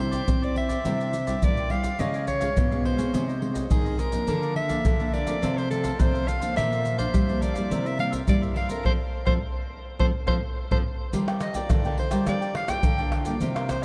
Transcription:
Already playing: C3
0.00 G3 D4 E4 C5
0.11 G4 C5 D5, pandeiro, maracas, surdo
0.28 G3 C4 D4 E4, pandeiro, maracas, surdo
0.42 G4 C5 D5, pandeiro, maracas
0.54 E4 G4 C5 D5 E5, pandeiro
0.69 G4 C5 D5, pandeiro, maracas, surdo
0.84 C3 G3 D4 E4 G4 C5 D5, pandeiro, maracas, surdo
1.00 G4 C5 D5, pandeiro, maracas
1.13 pandeiro, maracas
1.27 G3 D4 E4 G4 C5 D5, pandeiro, maracas, surdo
1.42 A#2 G3 D5, pandeiro, maracas, surdo
1.57 G4 C5 D5, pandeiro, maracas
1.70 G3 D4 E4 G4 C5 D5 F5, pandeiro
1.84 G4 C5 D5, pandeiro, maracas, surdo
1.99 C#3 G#3 C#4 F4 G#4 C#5 D#5 F5, pandeiro, maracas, surdo
2.14 G#4 C#5 F5, pandeiro, maracas
2.27 C#5, muted cavaquinho stroke, pandeiro, maracas, surdo
2.40 G#3 C#4 F4 G#4 C#5 F5, pandeiro, maracas, surdo
2.57 G#2 B2, pandeiro, maracas, surdo
2.71 G#3 C#4 F4 G#4 C#5 F5, pandeiro, maracas
2.84 F4 G#4 C5 C#5 F5, pandeiro
2.97 G#3 C4 D#4 G#4 C#5 F5, pandeiro, maracas, surdo
3.13 C3 G#4 C5 D#5, pandeiro, maracas, surdo
3.28 C5 D#5, pandeiro, maracas
3.41 G#3 C4 D#4, pandeiro
3.54 C5 D#5, pandeiro, maracas, surdo
3.71 C3 D#3 G#3 C4 D#4 G#4, pandeiro, maracas, surdo
3.85 C5 D#5, pandeiro, maracas
3.98 G#4 A#4 C5 D#5, pandeiro, maracas
4.12 F3 A#3 D4 C5 D#5, pandeiro, maracas, surdo
4.27 D3 D4 A#4 D5 F5, pandeiro, maracas, surdo
4.42 A#4 D5 F5, pandeiro, maracas
4.56 E5, muted cavaquinho stroke, pandeiro
4.69 F3 A#3 D4 A#4 D5 F5, pandeiro, maracas, surdo
4.85 D3, pandeiro, maracas, surdo
4.99 F3 A#3 D4 A#4 D5 F5, pandeiro, maracas
5.13 D4 A#4 D5 F5, pandeiro
5.26 F3 A3 C4 A#4 D5 F5, pandeiro, maracas, surdo
5.42 C3 F4 A4 C5 F5, pandeiro, maracas, surdo
5.57 A4 C5 F5, pandeiro, maracas
5.70 F3 A3 C4 A4, pandeiro, maracas
5.83 A4 C5 F5, pandeiro, maracas, surdo
5.99 C3 F3 A3 C4 C5, pandeiro, maracas, surdo
6.13 A4 C5 F5, pandeiro, maracas
6.27 F4 A4 C5 F5, pandeiro, maracas
6.40 F3 A#3 D4 A4 C5 F5, pandeiro, maracas, surdo
6.56 A#2 D4 A#4 D5 E5 F5, pandeiro, maracas, surdo
6.70 A#4 D5 F5, pandeiro, maracas
6.84 muted cavaquinho stroke, pandeiro, maracas
6.97 F3 A#3 D4 A#4 C5 D5 F5, pandeiro, maracas, surdo
7.14 F2 G3, pandeiro, maracas, surdo
7.28 F3 A#3 D4 A#4 D5 F5, pandeiro, maracas
7.41 D4 A#4 D5 F5, pandeiro, maracas
7.54 G3 A#3 E4 A#4 D5 F5, pandeiro, maracas, surdo
7.70 C3 E4 A#4 C5 E5, pandeiro, maracas, surdo
7.84 A#4 C5 E5, pandeiro, maracas
7.99 G3 A#3 E4 F5, pandeiro
8.11 A#4 C5 E5, pandeiro, maracas, surdo
8.28 G2 G3 A#3 E4 D5, pandeiro, maracas, surdo
8.41 A#4 C5 E5, pandeiro, maracas
8.54 E4 A#4 C5 E5 F5, pandeiro
8.68 C4 F4 A4 A#4 C5 E5, pandeiro, maracas, surdo
8.84 F3 A3 C4 A4 C5 F5, surdo
9.25 F3 A3 C4 A4 C5 F5, surdo
9.99 F3 A3 C4 A4 C5 F5, surdo
10.27 F3 A3 C4 A4 C5 F5, surdo
10.71 F3 A3 C4 A4 C5 F5, surdo
11.13 G3 F4 A#4 D5 G5, pandeiro, maracas, surdo
11.28 A#4 D5 G5, pandeiro, tamborim, maracas
11.41 D#5, pandeiro, tamborim, maracas
11.54 D4 F4 A#4 D5 G5, pandeiro, maracas, surdo
11.70 D3 F4 A#4 D5 G5, pandeiro, tamborim, maracas, surdo
11.84 D3 D4 F4 A#4 D5 G5, pandeiro, maracas
11.98 C5, muted cavaquinho stroke, pandeiro
12.11 G3 A#4 D5 G5, pandeiro, tamborim, maracas, surdo
12.26 G3 D4 F4 A#4 D5 G5, pandeiro, tamborim, maracas, surdo
12.41 A#4 D5 G5, pandeiro, maracas
12.55 F5, muted cavaquinho stroke, pandeiro, tamborim
12.68 D4 F4 A#4 D5 G5, pandeiro, tamborim, maracas, surdo
12.83 D3, pandeiro, maracas, surdo
12.98 D4 F4 A#4 D5 G5, pandeiro, maracas
13.11 F4 A#4 D5 G5, pandeiro, tamborim
13.25 G3 A#3 F4 A#4 D5 G5, pandeiro, maracas, surdo
13.41 C3 F4 A#4 C5 F5, pandeiro, maracas, surdo
13.55 A#4 C5 F5, pandeiro, tamborim, maracas
13.69 C5, pandeiro, tamborim, maracas, surdo

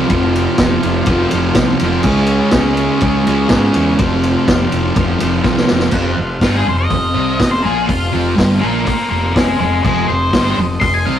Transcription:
Already playing: F3 A4 C5 F5
0.07 F1 F2 C3, kick, ride
0.11 F3
0.36 ride
0.58 F1 F2 C3, kick, snare, ride
0.62 F3
0.83 F1, ride
1.06 F1 F2 C3 F3, kick, ride
1.31 F1 F3, ride
1.35 C3
1.55 C2 F2 C3, kick, snare, ride
1.59 F3
1.80 F1 F3, ride
1.85 C3
2.01 C#2 C#3 G#4, kick, crash
2.05 G#3 C#4 C#5 F5
2.27 ride
2.51 C#2 C#3 G#3, kick, snare, ride
2.56 C#4
2.77 ride
3.00 C#2 C#3 G#3 C#4, kick, ride
3.25 C#2 G#3 C#4, ride
3.49 G#2 C#3 G#3 C#4, kick, snare, ride
3.74 E2 G#3 C#4, ride
3.97 F1 F2 C3 A4 C5, kick, ride
4.02 F3 F5
4.23 ride
4.47 F1 F2 C3 F3, kick, snare, ride
4.72 F1, ride
4.95 F1 F2 C3 F3, kick, ride
5.19 F1 F3, ride
5.23 C3
5.44 C2 F2 C3 F3, kick, snare
5.57 snare
5.67 F1 C3 F3, snare
5.79 snare
5.90 F1 F2 F3 A4 C5, kick, crash
5.95 F5
6.17 F1 F2
6.41 G1 G2 G3 F4, kick, snare, open hi-hat
6.52 G#4
6.66 F1 F2 C5
6.78 D#5
6.90 F1 F2, kick, open hi-hat
7.14 C2 C3 C4
7.40 F1 F2, kick, snare, open hi-hat
7.51 C5
7.63 A#1 A#2 A#3 G#4
7.86 F1 F2 F4, kick, open hi-hat
8.12 F1 F2 F3
8.36 G1 G2 G3, kick, snare, open hi-hat
8.59 A#1 A#2 A#3 F4 D5
8.85 F4 D5, muted fingered electric bass stroke, muted distorted electric guitar stroke, kick, open hi-hat
9.10 F1 F2 F4 D5
9.36 F1 F2 D#4 C5, kick, snare, open hi-hat
9.60 F1 F2 D#4 C5
9.83 F1 F2 F3 D#4 A4 C5 D#5, kick, crash
10.08 F1 F2 C5
10.33 G1 G2 G3, kick, snare, open hi-hat
10.57 F1 F2
10.80 F1 F2 C6, kick, open hi-hat
10.94 G#5
11.06 C2 C3 C4 F5

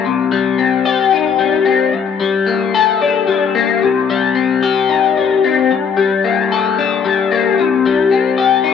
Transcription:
Already playing: G3
0.06 C3
0.32 G3
0.58 C4
0.85 G4
1.13 D#4
1.39 G3
1.65 C4
1.93 G2
2.20 G3
2.47 A#3
2.74 A4
3.02 D4
3.27 G3
3.55 A#3
3.83 C3
4.10 G3
4.35 C4
4.63 G4
4.89 D#4
5.17 G3
5.44 C4
5.71 G2
5.97 G3
6.24 A#3
6.52 A4
6.78 D4
7.05 G3
7.32 A#3
7.59 C3
7.86 G3
8.11 C4
8.38 G4
8.64 D#4

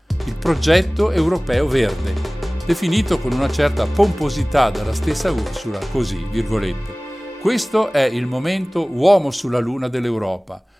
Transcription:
0.10 D1 D4 F4 A4 C5, kick, closed hi-hat
0.20 snare
0.28 closed hi-hat
0.46 snare, closed hi-hat
0.56 D2, snare
0.64 closed hi-hat
0.74 kick
0.82 closed hi-hat
1.00 closed hi-hat
1.17 snare, open hi-hat
1.35 D1, closed hi-hat
1.53 kick, closed hi-hat
1.71 snare, closed hi-hat
1.89 snare, closed hi-hat
1.98 D2, snare
2.07 snare, closed hi-hat
2.17 snare
2.25 D1, snare, closed hi-hat
2.42 C2, snare, closed hi-hat
2.60 D1, closed hi-hat
2.70 snare
2.78 closed hi-hat
2.88 snare
2.96 D1, kick, closed hi-hat
3.06 snare
3.14 closed hi-hat
3.32 snare, closed hi-hat
3.42 D2, snare
3.49 snare, closed hi-hat
3.59 snare
3.67 closed hi-hat
3.77 snare, closed hi-hat
3.85 snare
3.95 closed hi-hat
4.03 snare, open hi-hat
4.21 D1, closed hi-hat
4.39 kick, closed hi-hat
4.57 snare, closed hi-hat
4.75 snare, closed hi-hat
4.85 D2, snare
4.93 snare, closed hi-hat
5.02 snare
5.10 D1, snare, closed hi-hat
5.20 snare, closed hi-hat
5.28 C2, snare, closed hi-hat
5.38 snare, closed hi-hat
5.46 D1, snare, closed hi-hat
5.56 snare, closed hi-hat
5.64 closed hi-hat
5.74 snare
5.82 D1 D4 F4 A4 C5, snare, clap

